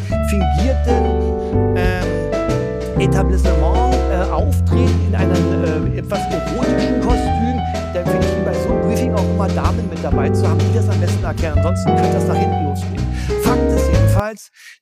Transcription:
0.10 upright bass D2, grand piano E5, brush sweep
0.41 grand piano F#5
0.58 grand piano D5, snare, hi-hat pedal
0.88 grand piano G3 B3 F#4 A4 G5, snare
1.05 grand piano F#5
1.37 muted upright bass stroke
1.53 upright bass G1, grand piano G3 B3 F#4 A4, brush sweep
1.85 kick
2.01 grand piano D4 A4 B4 D5, snare, hi-hat pedal
2.32 grand piano E4 E5, snare
2.48 upright bass B1, grand piano D4 A4 B4 D5, snare, hi-hat pedal
2.80 snare
2.96 upright bass C2, grand piano E3 A#3 C4 G4, brush sweep
3.44 grand piano E4 A#4 C5 E5, snare, hi-hat pedal
3.75 grand piano F#4 F#5, snare
3.91 grand piano E4 A#4 C5 E5, snare, hi-hat pedal
4.23 snare
4.38 upright bass F2, brush sweep
4.71 grand piano E3 A3 C4 F4
4.86 snare, hi-hat pedal
5.18 grand piano E3 A3 C4 E4, snare
5.34 snare, hi-hat pedal
5.66 snare
5.82 upright bass B1, brush sweep
6.14 grand piano F#5, snare
6.30 grand piano E5, snare, hi-hat pedal
6.46 snare
6.61 grand piano C3 A3 B3 D#4 D5, snare
6.78 grand piano D#5, snare
7.10 grand piano F#5, kick, crash
7.26 upright bass E2, grand piano G5, brush sweep
7.58 grand piano F#5
7.74 grand piano E5, snare, hi-hat pedal
8.05 grand piano E3 G3 D4 F#4 C#5, snare
8.21 upright bass E2, grand piano D5, snare, hi-hat pedal
8.53 grand piano C5, snare
8.69 upright bass F2, grand piano F3 A3 D#4 G4, brush sweep
9.17 snare, hi-hat pedal
9.48 snare
9.64 upright bass F2, snare, hi-hat pedal
9.96 snare
10.11 upright bass G2, grand piano A3 B3 F#4 G4, brush sweep
10.43 snare
10.59 snare, hi-hat pedal
10.91 snare
11.07 snare, hi-hat pedal
11.22 upright bass A2
11.38 upright bass F2, snare
11.54 upright bass F#2, grand piano E5, brush sweep
11.86 grand piano E3 G#3 A#3 F#4 F#5
12.02 grand piano D5, snare, hi-hat pedal
12.35 grand piano G5
12.52 grand piano F#5
12.81 snare
12.97 upright bass B1, brush sweep, snare
13.28 grand piano G#4, muted upright bass stroke, snare
13.44 upright bass C#2, grand piano C#3 A#3 B3 D#4 A#4, snare, hi-hat pedal
13.77 grand piano C5, snare
13.93 upright bass G#1, grand piano C#5, snare, hi-hat pedal

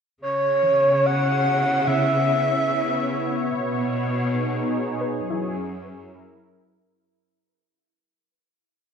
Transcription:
0.21 cello section C#3, analog synth pad C#3, soft synth lead C#5
0.62 synth pluck E3
0.72 analog synth pad B3
1.04 analog synth pad E4, soft synth lead F#5
1.38 analog synth pad C#5
1.87 synth pluck C#3, soft synth lead E5
3.53 analog synth pad B2, cello section B2
4.27 analog synth pad D#4 G#4
5.01 synth pluck B4
5.18 cello section F#2, analog synth pad F#3
5.30 synth pluck E4
5.36 analog synth pad C#4
5.92 analog synth pad E4 A#4

